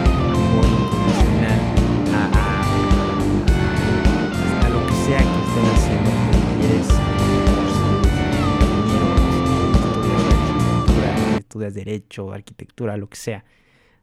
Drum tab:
HH |x-x-x-x-x-x-x-x-|x-x-x-x-x-x-x-x-|x-x-x-x-x-x-x-x-|x-x-x-x-x-x-x-x-|
SD |----o--o----o-o-|----o-------o---|----o--o----o-o-|----o-------o---|
BD |o---o---o---o---|o---o---o---o---|o---o---o---o---|o---o---o---o---|

HH |x-x-x-x-x-x-x-x-|
SD |----o--o----o-o-|
BD |o---o---o---o---|